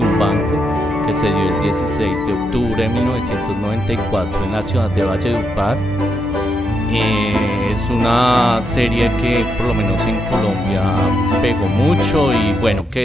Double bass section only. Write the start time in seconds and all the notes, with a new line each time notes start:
0.03 A1
0.39 D2
1.51 D2
2.62 G2
3.64 G2
4.65 F#2
5.66 G2
6.66 A1
7.67 A1
8.66 G#1
9.65 A1
10.64 G1
11.64 G1
12.65 A1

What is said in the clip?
un banco que se dio el 16 de octubre de 1994 en la ciudad de Valledupar. Eh, es una serie que por lo menos en Colombia pegó mucho y bueno, que